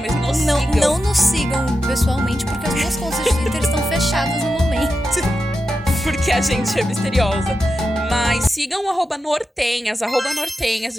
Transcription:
Already playing: soprano saxophone F5
0.08 upright bass B1, nylon-string guitar B2 G3 D4 F4, cavaquinho F4 G4 B4 D5, pandeiro, tamborim, maracas, surdo
0.25 cavaquinho G4 B4 D5, pandeiro, maracas
0.39 muted cavaquinho stroke, pandeiro
0.54 cavaquinho G4 B4 D5, pandeiro, tamborim, maracas
0.72 upright bass D2, nylon-string guitar B2 G3 D4 F4, pandeiro, tamborim, maracas, surdo
0.89 upright bass B1, cavaquinho G4 B4 D5, pandeiro, maracas
1.03 cavaquinho F4 G4 B4 D5, pandeiro, maracas, surdo
1.18 nylon-string guitar G3 A#3 F4, cavaquinho G4 B4 D5, pandeiro, tamborim, maracas
1.36 upright bass C2, nylon-string guitar C3, cavaquinho F4 A#4 C5 F5, pandeiro, maracas, surdo
1.54 cavaquinho A#4 C5 F5, pandeiro, tamborim, maracas
1.67 nylon-string guitar G3 A#3 F4, muted cavaquinho stroke, pandeiro, tamborim, maracas
1.81 nylon-string guitar G3 A#3 F4, cavaquinho A#4 C5 F5, pandeiro, maracas
2.01 upright bass G#1, nylon-string guitar G2, pandeiro, maracas, surdo
2.17 nylon-string guitar G3 A#3 F4, cavaquinho A#4 C5 F5, pandeiro, tamborim, maracas
2.32 cavaquinho F4 A#4 C5 F5, pandeiro, maracas
2.46 cavaquinho A#4 C5 F5, pandeiro, tamborim, maracas
2.64 upright bass G1, nylon-string guitar G2 F3 A#3 D4, cavaquinho F4 A#4 D5 G5, soprano saxophone A#4, pandeiro, tamborim, maracas, surdo
2.81 cavaquinho A#4 D5 G5, pandeiro, maracas
2.96 muted cavaquinho stroke, pandeiro, maracas
3.10 cavaquinho A#4 D5 G5, soprano saxophone C5, pandeiro, tamborim, maracas
3.30 upright bass D2, nylon-string guitar D3 F3 A#3 D4, pandeiro, tamborim, maracas, surdo
3.46 upright bass A1, cavaquinho A#4 D5 G5, pandeiro, maracas
3.60 cavaquinho F4 A#4 D5 G5, soprano saxophone D5, pandeiro, maracas, surdo
3.76 nylon-string guitar F3 A3 D4, cavaquinho A#4 D5 G5, pandeiro, tamborim, maracas
3.93 upright bass A#1, nylon-string guitar A#2, cavaquinho A4 D5 F5 A#5, pandeiro, maracas, surdo
4.11 cavaquinho D5 F5 A#5, soprano saxophone F5, pandeiro, tamborim, maracas
4.24 nylon-string guitar F3 A3 D4, muted cavaquinho stroke, pandeiro, tamborim
4.39 nylon-string guitar F3 A3 D4, cavaquinho D5 A#5, soprano saxophone E5, pandeiro, maracas
4.58 upright bass A#1, nylon-string guitar F2, pandeiro, maracas, surdo
4.75 nylon-string guitar F3 A3 D4, cavaquinho D5 F5 A#5, pandeiro, tamborim, maracas
4.89 cavaquinho A4 D5 F5 A#5, soprano saxophone D5, pandeiro, maracas
5.03 soprano saxophone C5, cavaquinho D5 F5 A#5, pandeiro, tamborim, maracas
5.22 upright bass A1, nylon-string guitar A2 G3 C#4 E4, cavaquinho G4 A4 C#5 E5, soprano saxophone C#5, pandeiro, tamborim, maracas, surdo
5.39 cavaquinho A4 C#5 E5, pandeiro, maracas
5.54 soprano saxophone E5, muted cavaquinho stroke, pandeiro
5.68 cavaquinho A4 C#5 E5, soprano saxophone D5, pandeiro, tamborim, maracas
5.86 upright bass E2, nylon-string guitar E3 G3 C#4 E4, soprano saxophone C#5, pandeiro, tamborim, maracas, surdo
6.03 upright bass E2, cavaquinho A4 C#5 E5, pandeiro, maracas
6.18 cavaquinho G4 A4 C#5 E5, pandeiro, maracas, surdo
6.32 nylon-string guitar G3 C#4 E4, cavaquinho A4 C#5 E5, pandeiro, tamborim, maracas
6.50 nylon-string guitar A2, upright bass A2, cavaquinho G4 A4 C#5 E5, pandeiro, maracas, surdo
6.67 cavaquinho A4 C#5 E5, pandeiro, tamborim, maracas
6.81 nylon-string guitar G3 C#4 E4, muted cavaquinho stroke, pandeiro, tamborim, maracas
6.95 nylon-string guitar G3 C#4 E4, cavaquinho A4 C#5 E5, pandeiro, maracas
7.15 upright bass E1, nylon-string guitar E3, pandeiro, maracas, surdo
7.31 upright bass G1, nylon-string guitar G3 C#4 E4, cavaquinho A4 C#5 E5, pandeiro, tamborim, maracas
7.45 upright bass A1, nylon-string guitar G3 C#4 E4, cavaquinho G4 A4 C#5 E5, soprano saxophone G5, pandeiro
7.59 upright bass C#2, cavaquinho A4 C#5 E5, soprano saxophone E5, pandeiro, maracas, surdo
7.79 upright bass D2, nylon-string guitar D3 C4 F4 A4, cavaquinho D4 A4 C5 F5, soprano saxophone E5, pandeiro, tamborim, maracas, surdo
7.96 cavaquinho A4 C5 F5, pandeiro, tamborim, maracas
8.09 nylon-string guitar C4 F4 A4, soprano saxophone D5, pandeiro, maracas, surdo
8.24 upright bass A1, cavaquinho A4 C5 F5, soprano saxophone C5, pandeiro, tamborim, maracas
8.43 upright bass A1, nylon-string guitar A2, cavaquinho D4 A4 C5, pandeiro, tamborim, maracas, surdo

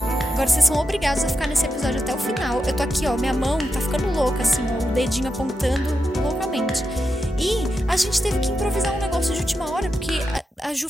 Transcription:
Already playing: analog synth bass A1, analog synth pad A3 D4, flute A5
0.07 nylon-string guitar B3 C4 E4 F#4, cabasa
0.20 finger snap, kick, closed hi-hat, cabasa
0.36 closed hi-hat, cabasa
0.47 analog synth bass C2, flute F#5, cabasa
0.64 cabasa
0.74 flute E5, kick, closed hi-hat, high bongo, cabasa
0.90 closed hi-hat, cabasa
1.01 analog synth bass E1, flute E5, cabasa
1.16 nylon-string guitar B3 C4 E4 F#4, closed hi-hat, high bongo, cabasa
1.28 kick, closed hi-hat, cabasa
1.44 finger snap, closed hi-hat, cabasa
1.54 analog synth bass A1, nylon-string guitar B3 C4 E4 F#4, cabasa
1.71 closed hi-hat, cabasa
1.81 analog synth bass G1, analog synth pad G3 A4 B4, nylon-string guitar A3 B3 D4 F#4, synth arpeggio sound F#4, kick, closed hi-hat, cabasa
1.98 synth arpeggio sound F#4, closed hi-hat, cabasa
2.10 synth arpeggio sound F#4, cabasa
2.23 nylon-string guitar A3 B3 D4 F#4, synth arpeggio sound G4, cabasa
2.36 synth arpeggio sound F#4, finger snap, kick, closed hi-hat, cabasa
2.52 synth arpeggio sound F#4, closed hi-hat, cabasa
2.63 analog synth bass B1, synth arpeggio sound A4, cabasa
2.79 synth arpeggio sound F#4, cabasa
2.90 analog synth bass D1, synth arpeggio sound F#4, kick, closed hi-hat, cabasa
3.06 synth arpeggio sound F#4, closed hi-hat, high bongo, cabasa
3.17 analog synth bass G1, synth arpeggio sound F#4, cabasa
3.33 synth arpeggio sound G4, closed hi-hat, high bongo, cabasa
3.45 synth arpeggio sound F#4, kick, closed hi-hat, cabasa
3.60 synth arpeggio sound F#4, finger snap, closed hi-hat, cabasa
3.71 analog synth bass G1, synth arpeggio sound A4, cabasa
3.88 synth arpeggio sound F#4, cabasa
3.98 nylon-string guitar A3 B3 D4 F#4, synth arpeggio sound F#4, kick, closed hi-hat, cabasa
4.14 synth arpeggio sound F#4, closed hi-hat, cabasa
4.26 synth arpeggio sound F#4, cabasa
4.39 nylon-string guitar A3 B3 D4 F#4, synth arpeggio sound G4, cabasa
4.53 synth arpeggio sound F#4, finger snap, kick, closed hi-hat, cabasa
4.68 synth arpeggio sound F#4, closed hi-hat, cabasa
4.79 analog synth bass B1, synth arpeggio sound A4, cabasa
4.96 synth arpeggio sound F#4, cabasa
5.06 synth arpeggio sound F#4, kick, closed hi-hat, high bongo, cabasa
5.22 synth arpeggio sound F#4, closed hi-hat, cabasa
5.34 synth arpeggio sound F#4, cabasa
5.49 synth arpeggio sound G4, closed hi-hat, high bongo, cabasa
5.61 analog synth bass D2, synth arpeggio sound F#4, kick, closed hi-hat, cabasa
5.76 synth arpeggio sound F#4, finger snap, closed hi-hat, cabasa
5.88 synth arpeggio sound A4, cabasa
6.04 synth arpeggio sound F#4, cabasa
6.14 analog synth bass A1, analog synth pad A3 F#4, nylon-string guitar B3 C4 E4 F#4, synth arpeggio sound F#4, kick, closed hi-hat, cabasa
6.30 synth arpeggio sound F#4, closed hi-hat, cabasa
6.42 synth arpeggio sound F#4, cabasa
6.56 nylon-string guitar B3 C4 E4 F#4, synth arpeggio sound A4, cabasa
6.69 synth arpeggio sound F#4, finger snap, kick, closed hi-hat, cabasa
6.84 synth arpeggio sound F#4, closed hi-hat, cabasa
6.96 analog synth bass C2, synth arpeggio sound B4, cabasa
7.12 synth arpeggio sound F#4, cabasa
7.23 analog synth bass F#1, synth arpeggio sound F#4, kick, closed hi-hat, cabasa
7.38 synth arpeggio sound F#4, closed hi-hat, high bongo, cabasa
7.50 analog synth bass A1, synth arpeggio sound F#4, cabasa
7.65 synth arpeggio sound A4, closed hi-hat, high bongo, cabasa
7.77 synth arpeggio sound F#4, kick, closed hi-hat, cabasa
7.92 synth arpeggio sound F#4, finger snap, closed hi-hat, cabasa
8.04 analog synth bass A1, synth arpeggio sound B4, cabasa
8.20 synth arpeggio sound F#4, cabasa
8.30 nylon-string guitar B3 C4 E4 F#4, analog synth pad E4, synth arpeggio sound F#4, kick, closed hi-hat, cabasa
8.47 synth arpeggio sound F#4, closed hi-hat, cabasa
8.58 synth arpeggio sound F#4, cabasa
8.72 nylon-string guitar B3 C4 E4 F#4, synth arpeggio sound A4, closed hi-hat, cabasa
8.85 synth arpeggio sound F#4, finger snap, kick, closed hi-hat, cabasa
9.01 synth arpeggio sound F#4, closed hi-hat, cabasa
9.12 analog synth bass C2, synth arpeggio sound B4, cabasa
9.28 synth arpeggio sound F#4, cabasa
9.39 synth arpeggio sound F#4, kick, closed hi-hat, high bongo, cabasa
9.55 synth arpeggio sound F#4, closed hi-hat, cabasa
9.66 synth arpeggio sound F#4, cabasa
9.81 analog synth bass A1, synth arpeggio sound A4, closed hi-hat, high bongo, cabasa
9.93 synth arpeggio sound F#4, kick, closed hi-hat, cabasa
10.09 synth arpeggio sound F#4, finger snap, closed hi-hat, cabasa
10.20 synth arpeggio sound B4, cabasa

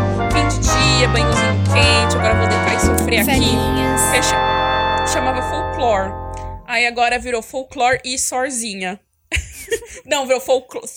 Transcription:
Already playing: upright bass G1, hollow-body jazz guitar G2 F3 A#3 D4, trombone section F3 A#3, upright piano F3 G3 A#3 D4 G4, trumpet section A#3 F4 G4 D5
0.15 trombone section A#3 D4 F4, trumpet section D4 G4 A#4 F5
0.30 upright bass G#1, hollow-body jazz guitar G#2 F#3 C4 D#4, trumpet section D4 F#4 A#4 F5, trombone section F4, kick, ride
0.64 trombone section F#3 C4 D#4, trumpet section C4 G#4 D#5, kick, crash
0.68 trumpet section F#4
0.80 upright bass C2, hollow-body jazz guitar G#2 F#3 C4 D#4, hi-hat pedal
1.15 trumpet section A#3 D#4 F#4 D5, trombone section D4, ride
1.31 upright bass G2, hollow-body jazz guitar G2 F3 A#3 D4, trumpet section A3 D4 F4 C5, trombone section C4, kick, ride
1.65 trombone section F3 A#3 D4, trumpet section F4 D5, ride
1.69 trumpet section A#3 G4
1.82 upright bass F2, hollow-body jazz guitar G2 F3 A#3 D4, kick, hi-hat pedal, ride
2.17 trombone section A#3 C#4 F#4, trumpet section E4 A#4 C#5 F#5
2.31 upright bass F#2, hollow-body jazz guitar F#2 E3 A#3 C#4
2.50 snare
2.67 snare
2.82 upright bass E2, hollow-body jazz guitar F#2 E3 A#3 C#4, upright piano E3 F#3 A#3 C#4 F#4, hi-hat pedal, high tom
3.00 high tom
3.17 high tom
3.22 upright piano F2
3.26 hollow-body jazz guitar F2, upright piano C3
3.31 upright bass F1, trombone section F2 C3 D#3, upright piano D#3, kick, crash
3.35 hollow-body jazz guitar D#3, trombone section A3, upright piano A3, trumpet section G4 C5 D#5 A5
3.42 hollow-body jazz guitar A3, upright piano D#4
3.46 upright piano G4
3.84 upright piano C5
4.00 upright piano G5
4.09 upright piano C6
4.18 upright piano D#6
4.29 upright piano G6
4.41 upright piano C7

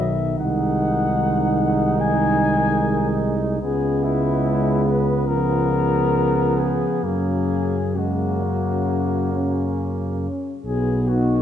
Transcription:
Already playing: tuba B1, euphonium D#3, trombone section F#3, flugelhorn B3
0.00 cornet E5
0.38 tuba C2, trombone section G#3, flugelhorn D#4, cornet F#5
2.00 cornet G#5
3.61 tuba C#2, euphonium C#3, trombone section G#3, flugelhorn B3, cornet G#4
4.04 cornet E4
4.86 cornet B4
5.27 euphonium C#3, trombone section F3, flugelhorn B3, cornet A#4
6.58 cornet G#4
7.04 tuba F#2, euphonium C#3, trombone section F#3, flugelhorn A#3, cornet G#4
7.96 euphonium C#3, trombone section G#3, flugelhorn A#3, cornet F#4
8.41 trombone section F#3
9.31 trombone section C#4
10.65 tuba B1, euphonium B3, cornet G#4
11.08 trombone section D#4, cornet F#4, flugelhorn F#4

